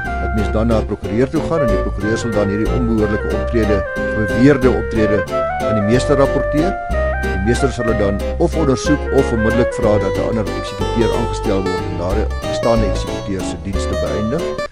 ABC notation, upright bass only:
X:1
M:3/4
L:1/8
Q:"Swing" 1/4=184
K:Gm
V:1 name="Upright bass" clef=bass
C,,6 | D,,2 B,,,2 A,,,2 | G,,,2 A,,,2 B,,,2 | [K:Cm] C,,6 |
C,,2 B,,,2 C,,2 | D,,6 | G,,,6 | C,,6 |
C,,6 | _D,,6 | G,,,6 | [K:Gm] G,,,6 |
G,,,2 C,,2 B,,,2 | A,,,2 =B,,,2 ^C,,2 | D,,6 |]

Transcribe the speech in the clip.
dat mens dan na 'n prokureur toe gaan en die prokureur sal dan hierdie onbehoorlike optrede beweerde optrede aan die meester rapporteer. Die meester sal dit dan of ondersoek of onmiddellik vra dat 'n ander eksekuteur aangestel word en daar 'n bestaande eksekuteur se dienste beëindig